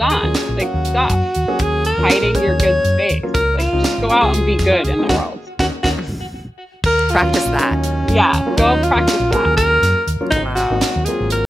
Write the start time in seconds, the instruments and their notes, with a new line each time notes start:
Already playing: fingered electric bass D#2
0.10 alto saxophone G#4, closed hi-hat
0.23 fingered electric bass D#2, grand piano F#3 A#3 C#4 F4
0.34 snare, closed hi-hat
0.49 fingered electric bass A#1
0.60 grand piano F#3 A#3 C#4 F5, alto saxophone F#4, closed hi-hat
0.74 fingered electric bass D#2
0.85 closed hi-hat
1.10 fingered electric bass F#2, kick, closed hi-hat
1.35 fingered electric bass D#2, closed hi-hat
1.48 grand piano F#3 A#3 C#4 G#4, muted fingered electric bass stroke
1.59 fingered electric bass D#2, alto saxophone G#4, kick, closed hi-hat
1.85 alto saxophone A#4, closed hi-hat
1.98 fingered electric bass D#2, grand piano F#3 A#3 C#4 F4
2.10 snare, closed hi-hat
2.23 fingered electric bass A#1
2.35 grand piano F#3 A#3 C#4 G#4, alto saxophone C#5, kick, closed hi-hat
2.47 fingered electric bass D#2
2.60 alto saxophone C#5, kick, closed hi-hat
2.84 fingered electric bass F#2, closed hi-hat
3.09 fingered electric bass D#2, closed hi-hat
3.23 grand piano F#3 A#3 C#4 F4, muted fingered electric bass stroke
3.34 fingered electric bass C#2, alto saxophone A#4, kick, closed hi-hat
3.58 alto saxophone F4, snare, closed hi-hat
3.73 fingered electric bass C#2, grand piano F3 G#3 C4 D#4
3.84 snare, closed hi-hat
3.98 fingered electric bass G#1
4.09 grand piano F3 G#3 C4 F4, alto saxophone C#4, closed hi-hat
4.21 fingered electric bass C#2, alto saxophone G#4
4.34 closed hi-hat
4.59 fingered electric bass F2, kick, snare, closed hi-hat
4.71 alto saxophone F4
4.84 fingered electric bass C#2, alto saxophone G#4, closed hi-hat
4.99 grand piano F3 G#3 C4 D#4
5.09 fingered electric bass D#2, grand piano A#3 C#4 D#4, alto saxophone F#4, kick, snare
5.59 fingered electric bass D#2, grand piano A#3 C#4 D#4, alto saxophone F#4, kick, snare
5.83 fingered electric bass D#2, grand piano A#3 C#4 D#4, alto saxophone F#4, kick, snare
6.84 fingered electric bass D#2, alto saxophone A#4, kick, crash
7.09 alto saxophone F4, closed hi-hat
7.22 fingered electric bass D#2, grand piano F#3 A#3 C#4 F4
7.34 snare, closed hi-hat
7.46 fingered electric bass A#1
7.58 grand piano F#3 A#3 C#4 D#4, alto saxophone C#4, closed hi-hat
7.71 fingered electric bass D#2
7.84 closed hi-hat
8.08 fingered electric bass F#2, kick, closed hi-hat
8.33 fingered electric bass D#2, closed hi-hat
8.46 grand piano F#3 A#3 C#4 F4
8.57 fingered electric bass D#2, alto saxophone D#4, kick, closed hi-hat
8.83 alto saxophone F4, closed hi-hat
8.95 fingered electric bass D#2, grand piano F#3 A#3 C#4 F4
9.08 snare, closed hi-hat
9.20 fingered electric bass A#1
9.32 grand piano F#3 A#3 C#4 G#4, alto saxophone A#4, kick, closed hi-hat
9.46 fingered electric bass D#2
9.57 alto saxophone A#4, kick, closed hi-hat
9.82 fingered electric bass F#2, snare, closed hi-hat
10.07 fingered electric bass D#2, closed hi-hat
10.20 grand piano F#3 A#3 C#4 F4, muted fingered electric bass stroke
10.31 fingered electric bass G#1, alto saxophone D#4, kick, closed hi-hat
10.55 alto saxophone F#4, snare, closed hi-hat
10.70 fingered electric bass G#1, grand piano F#3 A#3 C4 D#4
10.81 snare, closed hi-hat
10.96 fingered electric bass D#2
11.05 grand piano F#3 A#3 C4 F4, alto saxophone G#4, closed hi-hat
11.20 fingered electric bass G#1
11.30 alto saxophone A#4, closed hi-hat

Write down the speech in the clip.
on, like stuff, hiding your good space. Like just go out and be good in the world. practice that. Yeah, go practice that. Wow.